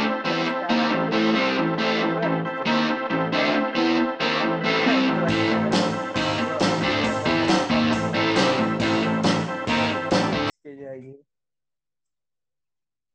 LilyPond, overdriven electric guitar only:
\new Staff \with { instrumentName = "Overdriven electric guitar" } { \clef bass \time 4/4 \key a \minor \tempo 4 = 137 r8 <e b e'>8 r8 <dis bes dis'>8 <a, e>8 <a, e a>8 <c g c'>8 <a, e>8 | <a, e a>8 <a, e>8 <a, e>8 r8 <dis bes dis'>8 r8 <a, e>8 <d a d'>8 | r8 <e b e'>8 r8 <dis bes dis'>8 <a, e>8 <a, e a>8 <c g c'>8 <a, e>8 | <a, e a>8 <a, e>8 <a, e>8 r8 <dis bes dis'>8 r8 <a, e>8 <d a d'>8 |
r8 <e b e'>8 r8 <dis bes dis'>8 <a, e>8 <a, e a>8 <c g c'>8 <a, e>8 | <a, e a>8 <a, e>8 <a, e>8 r8 <dis bes dis'>8 r8 <a, e>8 <d a d'>8 | }